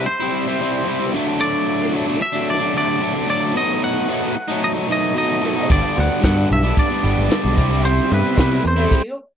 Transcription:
0.06 clean electric guitar C5, muted overdriven electric guitar stroke
0.20 overdriven electric guitar G3 C4 E4
0.46 overdriven electric guitar G3 C4 E4
0.60 overdriven electric guitar C3 G3 C4 E4
0.85 overdriven electric guitar C3 G3 C4 E4
0.99 overdriven electric guitar G3 C4 E4
1.14 overdriven electric guitar D3 F#3 A3 D4
1.26 overdriven electric guitar F#3 A3 D4
1.40 overdriven electric guitar D3 F#3 A3 D4, clean electric guitar D5
1.93 overdriven electric guitar D3 F#3 A3 D4
2.05 overdriven electric guitar F#3 A3 D4
2.20 clean electric guitar E5, muted overdriven electric guitar stroke
2.32 overdriven electric guitar F#3 A3 D4
2.50 clean electric guitar D5
2.59 overdriven electric guitar F#3 A3 D4
2.73 overdriven electric guitar D3 F#3 A3 D4
2.78 clean electric guitar D5
3.00 overdriven electric guitar D3 F#3 A3 D4
3.14 overdriven electric guitar F#3 A3 D4
3.27 overdriven electric guitar D3 F#3 A3 D4, clean electric guitar D5
3.41 overdriven electric guitar F#3 A3 D4
3.54 overdriven electric guitar B2 F#3 A3 D#4, clean electric guitar D#5
3.84 clean electric guitar F#5
4.08 overdriven electric guitar B2 F#3 A3 D#4
4.21 overdriven electric guitar F#3 A3 D#4
4.36 muted overdriven electric guitar stroke
4.48 overdriven electric guitar F#3 A3 D#4
4.64 tine electric piano D#4, clean electric guitar D#5
4.74 overdriven electric guitar F#3 A3 D#4
4.88 overdriven electric guitar B2 F#3 A3 D#4, tine electric piano D#4
4.92 clean electric guitar D#5
5.14 overdriven electric guitar B2 F#3 A3 D#4, tine electric piano D#4, clean electric guitar D#5
5.29 overdriven electric guitar F#3 A3 D#4
5.42 overdriven electric guitar B2 F#3 A3 D#4
5.55 overdriven electric guitar F#3 A3 D#4
5.68 picked electric bass G1, overdriven electric guitar G2 D3 G3 B3 D4, tine electric piano D4, clean electric guitar D5, kick, crash
5.97 picked electric bass D2, tine electric piano F#4, clean electric guitar F#5, closed hi-hat
6.21 overdriven electric guitar G2 D3 G3 B3 D4, picked electric bass G2, tine electric piano F#4, clean electric guitar F#5, kick, snare, closed hi-hat, tambourine
6.35 overdriven electric guitar G3 B3 D4
6.50 picked electric bass B1, tine electric piano E4, clean electric guitar E5, muted overdriven electric guitar stroke, closed hi-hat
6.63 overdriven electric guitar G3 B3 D4
6.77 tine electric piano D4, clean electric guitar D5, kick, closed hi-hat
6.90 overdriven electric guitar G3 B3 D4
7.03 picked electric bass G1, overdriven electric guitar D3 G3 B3 D4, closed hi-hat
7.18 picked electric bass G1
7.28 overdriven electric guitar G2 D3 G3 B3 D4, snare, closed hi-hat, tambourine
7.43 picked electric bass B1, overdriven electric guitar G3 B3 D4
7.56 picked electric bass C2, overdriven electric guitar C3 G3 C4 E4, kick, closed hi-hat
7.70 overdriven electric guitar G3 C4 E4
7.83 overdriven electric guitar C3 G3 C4 E4, tine electric piano C4, clean electric guitar C5, closed hi-hat
8.12 picked electric bass G2, tine electric piano B3, clean electric guitar B4, closed hi-hat
8.36 overdriven electric guitar C3 G3 C4 E4, picked electric bass C3, tine electric piano B3, kick, snare, closed hi-hat, tambourine
8.40 clean electric guitar B4
8.50 overdriven electric guitar G3 C4 E4
8.65 picked electric bass E2, tine electric piano C4, clean electric guitar C5, muted overdriven electric guitar stroke, closed hi-hat
8.76 overdriven electric guitar G3 C4 E4
8.91 kick, closed hi-hat

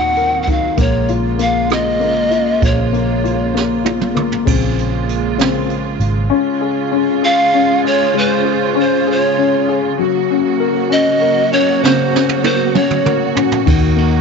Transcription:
Already playing: fingered electric bass D#2, upright piano A#2 D#4 F#4 A#4, string section D#3 F#3 C4 F#4, pan flute F#5
0.16 upright piano A#4, closed hi-hat
0.43 pan flute F#5
0.47 upright piano D#4, kick, closed hi-hat
0.51 pan flute F5
0.77 fingered electric bass A#1, string section C#3 G#3 A#3 F4, upright piano A#3, pan flute C#5, kick, closed hi-hat
1.08 upright piano F4, closed hi-hat
1.39 upright piano A#3, pan flute F5, closed hi-hat
1.70 upright piano F4, pan flute D#5, cross-stick, closed hi-hat
2.00 upright piano A#3, closed hi-hat
2.31 upright piano F4, closed hi-hat
2.62 fingered electric bass A#1, upright piano F3, pan flute C#5, kick, closed hi-hat
2.93 upright piano A#3, closed hi-hat
3.24 upright piano F4, closed hi-hat
3.54 upright piano A#3, snare
3.85 upright piano F4, high tom
4.01 mid tom
4.15 upright piano A#3, mid tom
4.32 floor tom
4.45 fingered electric bass A#1, upright piano C#3 G#3 C4, string section C#3 G#3 A#3 F4, kick, crash
4.79 closed hi-hat
5.09 closed hi-hat
5.37 upright piano C#3 G#3 C4, snare, closed hi-hat
5.70 closed hi-hat
6.00 fingered electric bass G#1, closed hi-hat
6.30 string section C#3 G#3 C#4 F4, upright piano C#4
6.61 upright piano G#4
6.91 upright piano C#4
7.22 upright piano G#4, pan flute F5
7.54 upright piano C#4
7.85 upright piano G#4, pan flute C#5
8.14 upright piano G#3
8.18 pan flute C5
8.45 upright piano G#4
8.75 upright piano C#4
8.80 pan flute C5
9.07 upright piano G#4
9.12 pan flute C#5
9.37 upright piano C#4
9.69 upright piano G#4
9.99 upright piano F#3, string section F#3 A#3 F#4
10.30 upright piano C#4
10.60 upright piano A#4
10.90 upright piano C#4, pan flute D#5
11.21 upright piano A#4
11.52 upright piano C#4, pan flute C#5
11.83 upright piano C#3, pan flute C5, snare
12.14 upright piano C#4, snare
12.29 high tom
12.43 upright piano A#4, pan flute C5, high tom
12.74 upright piano C#4, pan flute C#5, mid tom
12.91 mid tom
13.05 upright piano A#4, mid tom
13.35 upright piano C#4, floor tom
13.52 floor tom
13.66 fingered electric bass D#2, upright piano D#3, string section D#3 F#3 A#3, kick, ride
13.96 upright piano A#3, ride

